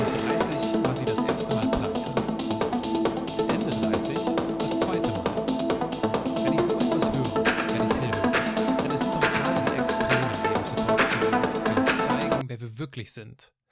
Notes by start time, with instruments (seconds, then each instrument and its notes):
Already playing: ambient pad A3 E4 E5 A5
0.08 analog synth bass A1, synth arpeggio sound C4, closed hi-hat
0.18 analog synth bass A1, open hi-hat
0.30 analog synth bass A1, synth arpeggio sound A4, closed hi-hat
0.40 synth arpeggio sound B3, kick, closed hi-hat
0.52 analog synth bass C2, closed hi-hat
0.62 analog synth bass C2, synth arpeggio sound A3, open hi-hat
0.74 analog synth bass C2, synth arpeggio sound A3, closed hi-hat
0.85 synth arpeggio sound C4, kick, closed hi-hat
0.96 analog synth bass A1, closed hi-hat
1.07 analog synth bass A1, synth arpeggio sound A4, open hi-hat
1.18 analog synth bass A1, synth arpeggio sound B3, closed hi-hat
1.29 kick, closed hi-hat
1.40 analog synth bass B1, synth arpeggio sound A3, closed hi-hat
1.51 analog synth bass B1, synth arpeggio sound A3, open hi-hat
1.62 analog synth bass B1, synth arpeggio sound C4, closed hi-hat
1.73 kick, closed hi-hat
1.84 analog synth bass A1, synth arpeggio sound A4, closed hi-hat
1.95 analog synth bass A1, synth arpeggio sound B3, open hi-hat
2.06 analog synth bass A1, closed hi-hat
2.17 synth arpeggio sound A3, kick, closed hi-hat
2.28 analog synth bass A1, synth arpeggio sound A3, closed hi-hat
2.39 analog synth bass A1, synth arpeggio sound C4, open hi-hat
2.50 analog synth bass A2, closed hi-hat
2.61 synth arpeggio sound A4, kick, closed hi-hat
2.72 analog synth bass D2, synth arpeggio sound B3, open hi-hat
2.83 analog synth bass D2, open hi-hat
2.95 analog synth bass D2, synth arpeggio sound A3, closed hi-hat
3.05 synth arpeggio sound A3, kick, closed hi-hat
3.17 analog synth bass A1, synth arpeggio sound C4, closed hi-hat
3.27 analog synth bass A1, open hi-hat
3.39 analog synth bass A1, synth arpeggio sound A4, closed hi-hat
3.49 synth arpeggio sound B3, kick, closed hi-hat
3.61 analog synth bass A1, closed hi-hat
3.71 analog synth bass A1, synth arpeggio sound A3, open hi-hat
3.83 analog synth bass A1, synth arpeggio sound A3, closed hi-hat
3.93 synth arpeggio sound C4, kick, closed hi-hat
4.05 analog synth bass C2, closed hi-hat
4.16 analog synth bass C2, synth arpeggio sound A4, open hi-hat
4.27 analog synth bass C2, synth arpeggio sound B3, closed hi-hat
4.38 kick, closed hi-hat
4.49 analog synth bass A1, synth arpeggio sound A3, closed hi-hat
4.60 analog synth bass A1, synth arpeggio sound A3, open hi-hat
4.71 analog synth bass A1, synth arpeggio sound C4, closed hi-hat
4.82 kick, closed hi-hat
4.93 analog synth bass B1, synth arpeggio sound A4, closed hi-hat
5.04 analog synth bass B1, synth arpeggio sound B3, open hi-hat
5.15 analog synth bass B1, closed hi-hat
5.26 synth arpeggio sound A3, kick, closed hi-hat
5.37 analog synth bass A1, synth arpeggio sound A3, closed hi-hat
5.48 analog synth bass A1, synth arpeggio sound C4, open hi-hat
5.59 analog synth bass A1, closed hi-hat
5.70 synth arpeggio sound A4, kick, closed hi-hat
5.81 analog synth bass A1, synth arpeggio sound B3, closed hi-hat
5.92 analog synth bass A1, open hi-hat
6.03 analog synth bass A2, synth arpeggio sound A3, closed hi-hat
6.14 synth arpeggio sound A3, kick, closed hi-hat
6.25 analog synth bass G1, synth arpeggio sound C4, open hi-hat
6.36 analog synth bass G1, synth arpeggio sound A3, open hi-hat
6.47 analog synth bass G1, synth arpeggio sound C4, closed hi-hat
6.58 synth arpeggio sound F4, kick, closed hi-hat
6.69 analog synth bass G1, synth arpeggio sound A4, closed hi-hat
6.80 analog synth bass G1, synth arpeggio sound B3, open hi-hat
6.92 analog synth bass G1, synth arpeggio sound E4, closed hi-hat
7.02 synth arpeggio sound A3, kick, closed hi-hat
7.14 analog synth bass A1, synth arpeggio sound C4, closed hi-hat
7.24 analog synth bass A1, open hi-hat
7.36 analog synth bass A1, synth arpeggio sound A4, closed hi-hat
7.46 synth arpeggio sound B3, kick, cross-stick, clap, closed hi-hat
7.58 analog synth bass C2, clap, closed hi-hat
7.69 analog synth bass C2, synth arpeggio sound A3, open hi-hat
7.80 analog synth bass C2, synth arpeggio sound A3, closed hi-hat
7.91 synth arpeggio sound C4, kick, cross-stick, closed hi-hat
8.02 analog synth bass A1, closed hi-hat
8.13 analog synth bass A1, synth arpeggio sound A4, cross-stick, open hi-hat
8.24 analog synth bass A1, synth arpeggio sound B3, cross-stick, closed hi-hat
8.35 kick, clap, closed hi-hat
8.46 analog synth bass B1, synth arpeggio sound A3, closed hi-hat
8.57 analog synth bass B1, synth arpeggio sound A3, open hi-hat
8.68 analog synth bass B1, synth arpeggio sound C4, closed hi-hat
8.79 kick, closed hi-hat
8.90 analog synth bass A1, synth arpeggio sound A4, closed hi-hat
9.01 analog synth bass A1, synth arpeggio sound B3, open hi-hat
9.12 analog synth bass A1, closed hi-hat
9.23 synth arpeggio sound A3, kick, cross-stick, clap, closed hi-hat
9.34 analog synth bass A1, synth arpeggio sound A3, clap, closed hi-hat
9.45 analog synth bass A1, synth arpeggio sound C4, open hi-hat
9.56 analog synth bass A2, closed hi-hat
9.67 synth arpeggio sound A4, kick, cross-stick, closed hi-hat
9.78 analog synth bass D2, synth arpeggio sound B3, open hi-hat
9.89 analog synth bass D2, cross-stick, open hi-hat
10.00 analog synth bass D2, synth arpeggio sound A3, cross-stick, closed hi-hat
10.11 synth arpeggio sound A3, kick, clap, closed hi-hat
10.22 analog synth bass A1, synth arpeggio sound C4, closed hi-hat
10.33 analog synth bass A1, open hi-hat
10.44 analog synth bass A1, synth arpeggio sound A4, closed hi-hat
10.55 synth arpeggio sound B3, kick, closed hi-hat
10.67 analog synth bass A1, closed hi-hat
10.77 analog synth bass A1, synth arpeggio sound A3, open hi-hat
10.88 analog synth bass A1, synth arpeggio sound A3, closed hi-hat
10.99 synth arpeggio sound C4, kick, cross-stick, clap, closed hi-hat
11.11 analog synth bass C2, clap, closed hi-hat
11.21 analog synth bass C2, synth arpeggio sound A4, open hi-hat
11.33 analog synth bass C2, synth arpeggio sound B3, closed hi-hat
11.43 kick, cross-stick, closed hi-hat
11.55 analog synth bass A1, synth arpeggio sound A3, closed hi-hat
11.65 analog synth bass A1, synth arpeggio sound A3, cross-stick, open hi-hat
11.77 analog synth bass A1, synth arpeggio sound C4, cross-stick, closed hi-hat
11.88 kick, clap, closed hi-hat
11.99 analog synth bass B1, synth arpeggio sound A4, closed hi-hat
12.10 analog synth bass B1, synth arpeggio sound B3, open hi-hat
12.21 analog synth bass B1, closed hi-hat
12.32 synth arpeggio sound A3, kick, closed hi-hat